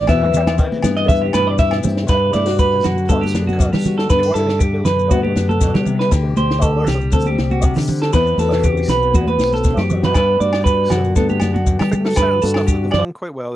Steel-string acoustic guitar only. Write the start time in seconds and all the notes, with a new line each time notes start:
0.07 E2 E3 B3 C4 E4
0.58 E3
0.83 B3
1.33 E2
1.59 E4
1.83 C4
2.07 G2 D4
2.33 E4
2.46 F#4
2.82 D3
3.08 B3
3.34 D4
3.59 G2
3.86 F#4
4.10 B3
4.23 D4
4.35 E4
4.49 muted steel-string acoustic guitar stroke
4.85 D3
5.11 B3
5.36 D4
5.61 B2
5.85 C3
6.11 D3 G4
6.37 G4
6.88 G3
7.13 C4
7.39 G4
7.63 C3
7.88 D3
8.13 E2 E3 B3 C4 E4
8.39 F#4
8.89 E3
9.16 B3
9.41 C4
9.65 E2
9.91 F#4
10.15 G2 D4
10.42 F#4
10.91 D3
11.16 B3
11.41 D4
11.66 G2
12.05 F#4
12.18 D4
12.43 F#4
12.94 D3